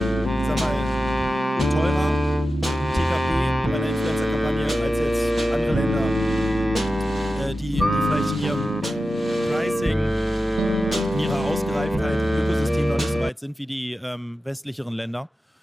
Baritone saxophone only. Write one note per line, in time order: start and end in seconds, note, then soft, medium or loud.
0.00 0.27 A2 medium
0.26 0.58 C3 medium
0.61 1.63 C3 medium
1.62 2.46 D3 medium
2.65 3.68 C3 medium
3.67 4.73 A2 medium
4.72 5.77 A#2 medium
5.75 6.78 A2 medium
6.76 7.62 G2 medium
7.81 8.36 G#2 medium
8.42 8.52 G2 soft
8.50 8.82 G#2 medium
8.82 9.91 A#2 medium
9.90 10.95 A2 medium
10.94 12.00 G2 medium
11.98 12.69 A2 medium
12.68 13.00 A#2 medium
13.01 13.29 A#2 medium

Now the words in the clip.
ich sag mal, teurer im TKP bei einer Influencer-Kampagne als jetzt andere Länder, äh, die, die vielleicht in ihrem Pricing, in ihrer Ausgereiftheit im Ökosystem noch nicht so weit sind wie die ähm, westlicheren Länder.